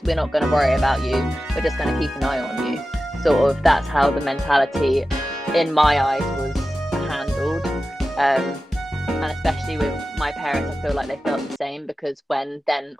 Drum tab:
HH |x-----x--x--x--x--x--x--x-----x--x--x-----x--x--|x-----x--x--x--x--x--x--x-----x--x--x-----x--x--|x-----x--x--x--x--x--x--x-----x--x--x-----x--x--|x-----x--x--x--x--x--x--x-----x--x--------------|
SD |------------o-----------------------o-----------|------------o-----------------------o-----------|------------o-----------------------o-----------|------------o-----------------------o-o---o-o-o-|
BD |o-----------o-----------o-----------o-----------|o-----------o-----------o-----------o-----------|o-----------o-----------o-----------o-----------|o-----------o-----o-----o-----------o-----------|